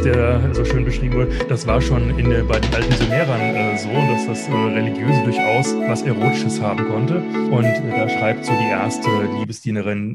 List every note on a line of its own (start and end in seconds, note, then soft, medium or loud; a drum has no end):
0.00 0.51 E2 medium
0.00 0.81 A3 medium
0.00 0.81 B3 medium
0.00 0.11 C#4 medium
0.00 0.81 C#4 medium
0.00 0.11 E4 medium
0.00 0.11 A4 medium
0.00 0.11 B4 medium
0.14 cross-stick medium
0.55 0.85 A1 medium
0.55 0.67 C#4 medium
0.55 0.67 E4 medium
0.55 0.67 A4 medium
0.55 0.67 B4 medium
0.70 cross-stick medium
0.83 1.20 E1 loud
0.83 3.08 E3 medium
0.83 3.08 E4 medium
0.83 3.08 G#4 medium
0.83 3.08 B4 medium
1.12 1.24 B3 medium
1.12 1.24 E4 medium
1.12 1.24 G#4 medium
1.12 1.24 B4 medium
1.27 1.38 G#1 loud
1.40 cross-stick loud
1.68 2.78 B1 loud
1.68 1.80 B3 medium
1.68 1.80 E4 medium
1.68 1.80 G#4 medium
1.68 1.80 B4 medium
2.25 2.37 B3 medium
2.25 2.37 E4 medium
2.25 2.37 G#4 medium
2.25 2.37 B4 loud
2.53 snare medium
2.63 snare medium
2.72 snare medium
2.81 3.05 E1 loud
2.81 2.94 B3 medium
2.81 2.94 E4 medium
2.81 2.94 G#4 medium
2.81 2.94 B4 medium
2.81 snare medium
2.91 snare medium
3.01 snare medium
3.10 7.59 A3 medium
3.10 5.34 C#4 medium
3.10 7.59 F#4 medium
3.10 3.23 E5 loud
3.38 3.50 A3 medium
3.38 3.50 C#4 medium
3.38 3.50 F#4 medium
3.38 3.50 A4 medium
3.38 3.50 C#5 medium
3.38 3.51 F#5 medium
3.53 3.78 F#5 medium
3.95 4.07 A3 medium
3.95 4.07 C#4 medium
3.95 4.07 F#4 medium
3.95 4.07 A4 medium
3.95 4.07 C#5 medium
3.95 4.19 A5 medium
4.51 4.63 A3 medium
4.51 4.63 C#4 medium
4.51 4.63 F#4 medium
4.51 4.63 A4 medium
4.51 4.64 C#5 medium
4.51 4.64 B5 medium
5.08 5.20 A3 medium
5.08 5.20 C#4 medium
5.08 5.20 F#4 medium
5.08 5.20 A4 medium
5.08 5.20 C#5 medium
5.08 5.21 A5 medium
5.36 7.61 D3 medium
5.36 7.61 E4 medium
5.36 5.61 F#5 loud
5.64 5.77 A3 medium
5.64 5.77 D4 medium
5.64 5.77 E4 medium
5.64 5.77 F#4 medium
5.64 5.77 A4 medium
5.80 5.91 E5 medium
6.21 6.33 A3 medium
6.21 6.33 D4 medium
6.21 6.33 E4 medium
6.21 6.33 F#4 medium
6.21 6.33 A4 medium
6.21 6.34 F#5 medium
6.78 6.90 A3 medium
6.78 6.90 D4 medium
6.78 6.90 E4 medium
6.78 6.90 F#4 medium
6.78 6.90 A4 loud
7.34 7.46 A3 medium
7.34 7.46 D4 medium
7.34 7.47 E4 medium
7.34 7.47 F#4 medium
7.34 7.47 A4 medium
7.63 9.44 A3 medium
7.63 9.44 B3 medium
7.63 9.44 C#4 medium
7.63 7.76 E5 loud
7.91 8.03 B3 medium
7.91 8.03 C#4 medium
7.91 8.03 E4 medium
7.91 8.03 A4 medium
7.91 8.03 B4 medium
7.91 8.04 F#5 medium
8.06 8.31 F#5 medium
8.48 8.60 B3 medium
8.48 8.60 C#4 medium
8.48 8.60 E4 medium
8.48 8.60 A4 medium
8.48 8.60 B4 medium
8.48 8.72 A5 loud
9.04 9.16 B3 medium
9.04 9.16 C#4 medium
9.04 9.16 E4 medium
9.04 9.16 A4 medium
9.04 9.16 B4 medium
9.04 9.17 B5 medium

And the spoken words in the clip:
der so schön beschrieben wurde. Das war schon in der, bei den alten Sumerern äh, so, dass das äh, Religiöse durchaus was Erotisches haben konnte. Und äh, da schreibt so die erste Liebesdienerin